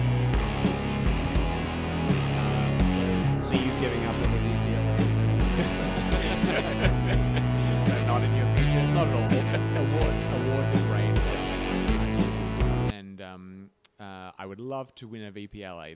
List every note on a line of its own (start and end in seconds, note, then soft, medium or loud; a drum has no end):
0.00 0.30 B1 medium
0.00 0.33 B2 loud
0.00 4.21 C#3 medium
0.00 4.21 G#3 medium
0.00 4.21 C#4 medium
0.33 1.02 C#1 medium
0.33 1.05 C#2 loud
0.33 kick loud
0.63 snare loud
0.63 crash medium
1.06 2.04 E1 loud
1.06 2.07 E2 loud
1.06 kick loud
1.35 kick loud
1.35 crash medium
2.07 2.77 C#1 medium
2.07 2.80 C#2 loud
2.07 snare loud
2.07 crash medium
2.80 3.20 F#1 loud
2.80 3.22 F#2 loud
2.80 kick loud
2.80 crash medium
3.23 3.51 C#1 medium
3.23 3.47 C#2 medium
3.52 4.21 C#1 medium
3.52 4.24 C#2 loud
3.52 snare loud
3.52 crash medium
4.11 snare soft
4.23 5.36 A1 medium
4.23 5.39 A2 loud
4.23 12.90 A3 medium
4.23 12.90 E4 medium
4.23 12.85 B4 medium
4.23 kick loud
4.23 crash medium
4.48 snare soft
4.97 snare loud
4.97 crash medium
5.40 6.08 F#1 loud
5.40 6.11 F#2 loud
5.40 kick loud
5.69 crash medium
6.12 6.80 A1 medium
6.12 6.83 A2 loud
6.12 kick loud
6.41 snare loud
6.41 crash medium
6.84 7.81 B1 loud
6.84 7.85 B2 loud
6.84 kick loud
7.13 kick loud
7.13 crash medium
7.85 8.53 A1 medium
7.85 8.57 A2 loud
7.85 snare loud
7.85 crash medium
8.57 8.98 D2 loud
8.57 8.99 D3 loud
8.57 kick loud
8.57 crash medium
9.01 9.28 A1 medium
9.01 9.24 A2 medium
9.29 9.97 A1 medium
9.29 10.01 A2 loud
9.29 snare loud
9.29 crash medium
9.89 snare soft
10.01 11.12 A1 medium
10.01 11.15 A2 loud
10.01 kick loud
10.01 crash medium
10.73 snare loud
10.73 crash medium
11.16 11.84 F#1 medium
11.16 11.88 F#2 loud
11.16 kick loud
11.46 crash medium
11.88 12.57 A1 loud
11.88 12.60 A2 loud
11.88 kick loud
12.17 snare loud
12.17 crash medium
12.60 12.90 B1 loud
12.60 12.90 B2 loud
12.60 kick loud
12.77 snare soft